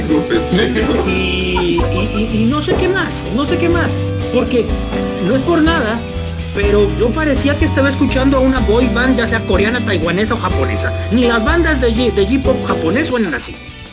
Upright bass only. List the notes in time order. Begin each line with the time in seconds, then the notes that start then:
Already playing: D2
0.33 D2
0.82 D2
1.55 A1
1.78 G1
2.27 B1
2.75 C2
3.48 G2
3.72 G2
4.20 E2
4.69 A1
5.42 E2
5.66 E2
6.14 E2
6.63 B1
7.36 F#2
7.60 F#2
8.07 B1
8.56 C2
9.29 G2
9.53 G2
10.01 G2
10.50 F2
11.23 C2
11.47 C2
11.95 D2
12.45 G2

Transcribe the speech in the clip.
Y, y, no sé qué más, no sé qué más. Porque no es por nada, pero yo parecía que estaba escuchando a una boy band, ya sea coreana, taiwanesa o japonesa. Ni las bandas de J-pop japonés suenan así.